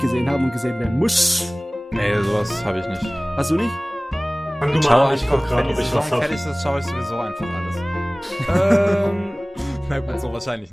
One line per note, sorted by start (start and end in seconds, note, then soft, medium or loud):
0.00 0.45 F2 loud
0.00 0.20 C5 medium
0.09 0.28 C4 soft
0.09 0.28 F4 soft
0.09 0.29 C5 soft
0.20 0.31 A#4 medium
0.29 0.63 C4 medium
0.29 0.63 F4 medium
0.29 0.63 A#4 medium
0.29 0.62 C5 medium
0.29 1.69 F5 medium
0.64 0.83 C4 soft
0.64 0.84 F4 soft
0.64 0.84 C5 medium
0.84 1.55 F2 medium
0.84 1.18 C4 medium
0.84 1.18 F4 medium
0.84 1.18 A4 soft
0.84 1.16 C5 medium
1.17 1.38 C4 soft
1.17 1.38 F4 soft
1.17 1.38 C5 medium
1.38 1.73 C4 loud
1.38 1.73 F4 medium
1.38 1.73 A4 medium
1.38 1.71 C5 loud
1.72 1.93 C4 soft
1.72 1.93 F4 soft
1.72 1.93 C5 medium
1.93 2.64 A#1 medium
1.93 2.27 C#4 medium
1.93 2.27 F4 medium
1.93 2.27 A#4 medium
1.93 2.27 C#5 medium
1.93 2.51 C#5 medium
2.28 2.48 C#4 soft
2.28 2.48 F4 soft
2.28 2.48 C#5 soft
2.48 2.82 C#4 medium
2.48 2.82 F4 medium
2.48 2.82 A#4 medium
2.48 2.81 C#5 medium
2.48 3.04 F5 loud
2.83 3.02 C#4 soft
2.83 3.03 F4 medium
2.83 3.02 C#5 medium
3.01 3.73 F2 medium
3.01 3.37 C#4 medium
3.01 3.37 F4 medium
3.01 3.37 A#4 medium
3.01 3.36 C#5 medium
3.01 3.60 D#5 medium
3.37 3.57 C#4 soft
3.37 3.57 F4 soft
3.37 3.57 C#5 medium
3.57 3.92 C#4 medium
3.57 3.91 F4 medium
3.57 3.91 A#4 medium
3.57 3.89 C#5 medium
3.57 3.99 C#5 medium
3.90 4.12 C#4 soft
3.90 4.12 F4 soft
3.90 4.11 C#5 soft
3.99 4.12 C5 medium
4.11 4.82 D#2 medium
4.11 4.46 D#4 medium
4.11 4.45 G4 medium
4.11 4.46 A#4 medium
4.11 4.57 D#5 medium
4.11 4.44 D#5 medium
4.46 4.66 D#4 soft
4.46 4.66 G4 soft
4.46 4.66 D#5 medium
4.57 4.68 C#5 medium
4.66 5.01 D#4 medium
4.66 5.01 G4 medium
4.66 5.01 A#4 medium
4.66 5.12 C5 medium
4.66 4.99 D#5 medium
5.01 5.20 D#4 soft
5.01 5.20 G4 soft
5.01 5.21 D#5 medium
5.12 5.23 A#4 medium
5.21 5.92 A#1 medium
5.21 5.55 D#4 medium
5.21 5.55 G4 medium
5.21 5.55 A#4 medium
5.21 6.07 A#4 medium
5.21 5.53 D#5 medium
5.54 5.74 D#4 soft
5.54 5.74 G4 soft
5.54 5.75 D#5 medium
5.75 6.10 D#4 medium
5.75 6.09 G4 medium
5.75 6.09 A#4 medium
5.75 6.08 D#5 medium
6.10 6.29 D#4 soft
6.10 6.30 G4 medium
6.10 6.30 D#5 medium
6.29 7.01 F2 medium
6.29 6.64 C#4 medium
6.29 6.64 F4 medium
6.29 6.64 A#4 medium
6.29 6.63 C#5 medium
6.29 6.87 F5 loud
6.64 6.83 C#4 soft
6.64 6.84 F4 soft
6.64 6.84 C#5 soft
6.84 7.19 C#4 medium
6.84 7.18 F4 medium
6.84 7.19 A#4 medium
6.84 7.17 C#5 medium
6.84 7.43 D#5 medium
7.18 7.39 C#4 soft
7.18 7.39 F4 medium
7.18 7.39 C#5 medium
7.38 8.11 F2 medium
7.38 7.74 D#4 medium
7.38 7.73 F4 medium
7.38 7.73 A4 medium
7.38 7.72 C5 medium
7.43 7.77 C#5 medium
7.73 7.93 D#4 soft
7.73 7.93 F4 soft
7.73 7.94 C5 medium
7.73 8.20 C5 medium
7.93 8.28 D#4 medium
7.93 8.29 F4 medium
7.93 8.28 A4 medium
7.93 8.28 C5 medium
8.20 8.32 A#4 medium
8.29 8.49 D#4 soft
8.29 8.48 F4 soft
8.29 8.49 C5 soft
8.29 10.11 C#5 medium
8.49 9.20 F#2 medium
8.49 8.83 F4 medium
8.49 8.83 F#4 medium
8.49 8.83 A#4 medium
8.49 8.82 C#5 medium
8.84 9.03 F4 soft
8.84 9.03 F#4 soft
8.84 9.04 C#5 medium
9.03 9.38 F4 medium
9.03 9.37 F#4 medium
9.03 9.38 A#4 medium
9.03 9.36 C#5 medium
9.37 9.57 F4 medium
9.37 9.57 F#4 medium
9.37 9.58 C#5 medium
9.57 10.29 C#2 medium
9.57 9.92 F4 medium
9.57 9.92 F#4 medium
9.57 9.92 A#4 medium
9.57 9.90 C#5 medium
9.91 10.12 F4 soft
9.91 10.13 F#4 medium
9.91 10.12 C#5 medium
10.13 10.47 F4 medium
10.13 10.47 F#4 loud
10.13 10.47 A#4 medium
10.13 10.46 C#5 medium
10.47 10.52 F#4 soft
10.47 10.52 C#5 medium